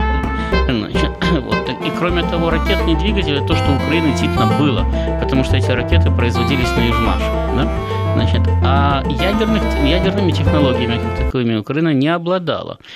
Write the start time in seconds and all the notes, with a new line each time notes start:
Already playing: C2 A4
0.09 C4 C5 C6, high conga
0.23 C2 A4, high bongo, low bongo, high conga, high timbale, low timbale
0.38 E3 E4 E5, high conga
0.52 C2 G4 A#4 C5, high bongo, low conga, high timbale
0.94 C2 G4 A#4 C5, high bongo, low conga, high timbale
1.23 C2 G4 A#4 C5, high bongo, low conga, high timbale
1.51 C2 G4 A#4 C5, high bongo, low conga, high timbale
1.66 cowbell, high conga, low agogo
1.80 F3 A3 F4 F5, high conga
1.94 cowbell, high conga, low timbale, low agogo
2.08 C2 C4 C5 C6, cowbell
2.22 A3 A4 A5, cowbell, high conga, low conga, low agogo
2.37 C4 C5 C6, high conga, low conga
2.51 C2 D4, cowbell, high conga, low timbale, low agogo
2.66 E3 E4 E5, cowbell, high conga
2.79 E3 A3 E4 E5, cowbell, high conga, low agogo
2.94 G3 G4 G5, high conga, low agogo
3.07 E3 E4 E5, cowbell, high conga, low timbale
3.22 G2 G3 G4 G5, cowbell, low agogo
3.36 cowbell, high conga, low agogo
3.51 G2 E3 C4 E4 E5, high conga
3.64 F2, cowbell, high conga, low timbale, low agogo
3.78 C4 E4 C5 C6, cowbell, high conga
3.93 cowbell, high conga, low agogo
4.07 F3 F4 F5, high conga
4.21 F4, cowbell, high conga, low timbale, low agogo
4.35 A2 C4 G4 C5 C6, cowbell, high conga
4.50 A3 C4 A4 A5, cowbell, high conga, low conga, low agogo
4.64 C4 C5 C6, high conga, low conga
4.78 C2, cowbell, high conga, low timbale, low agogo
4.92 E3 E4 E5, cowbell, high conga
5.07 E3 E4 E5, cowbell, low agogo
5.21 G3 G4 G5, high conga, low agogo
5.35 E3 E4 E5, cowbell, high conga, low timbale
5.49 G2 G3 G4 G5, cowbell, low agogo
5.63 cowbell, high conga, high timbale, low agogo
5.77 G2 E3 E4 E5, high conga, low timbale
5.91 F2, cowbell, high conga, low timbale, low agogo
6.05 C4 C5 C6, cowbell, high conga, low timbale
6.20 cowbell, high conga, low agogo
6.34 F3 F4 G4 F5, high conga
6.48 E4, cowbell, high conga, low timbale, low agogo
6.62 C2 C4 F4 C5 C6, cowbell
6.76 A3 E4 A4 A5, cowbell, high conga, low conga, low agogo
6.91 C4 D4 C5 C6, high conga
7.05 C2 C4, cowbell, high conga, low timbale, low agogo
7.19 E3 A3 E4 E5, cowbell, high conga
7.33 E3 A#3 E4 E5, cowbell, high conga, low agogo
7.48 D3 G3 G4 G5, high conga, low agogo
7.62 E3 G3 E4 E5, cowbell, high conga, low timbale
7.76 G2 G3 A3 G4 G5, cowbell, high conga, low agogo
7.90 cowbell, high conga, low agogo
8.05 E3 E4 E5, high conga
8.19 F2, cowbell, high conga, low timbale, low agogo
8.33 C4 C5 C6, cowbell, high conga
8.47 cowbell, high conga, low agogo
8.62 F3 F4 F5, high conga
8.76 cowbell, high conga, low timbale, low agogo
8.90 C2 C4 C5 C6, cowbell
9.04 A3 A4 A5, cowbell, high conga, low conga, low agogo
9.19 C4 F4 C5 C6, high conga
9.33 C2 D#4, cowbell, high conga, low timbale, low agogo
9.47 E3 E4 E5, cowbell, high conga
9.61 E3 E4 E5, cowbell, high conga, high timbale, low agogo
9.71 high timbale
9.75 G3 G4 G5, low agogo
9.80 high timbale
9.90 E3 E4 E5, cowbell, high timbale
9.99 G2, low timbale
10.03 G3 G4 G5, cowbell, high bongo, low conga, low agogo
10.09 high timbale
10.18 cowbell, high bongo, low agogo
10.32 E3 E4 E5, low bongo
10.38 low timbale
10.46 F2 C4 E4 G4 C5, cowbell, low bongo, low conga, low timbale, low agogo
10.57 cowbell, low bongo, low timbale
10.61 C4 C5 C6, low conga
10.66 low timbale
10.74 A3 C4 E4 A4 A5, cowbell, high conga, low agogo
10.89 F4 F5 F6, high conga
11.03 A3 C4 E4 A4, cowbell, high conga, low timbale, low agogo
11.17 C2 C4 C5 C6, cowbell, high conga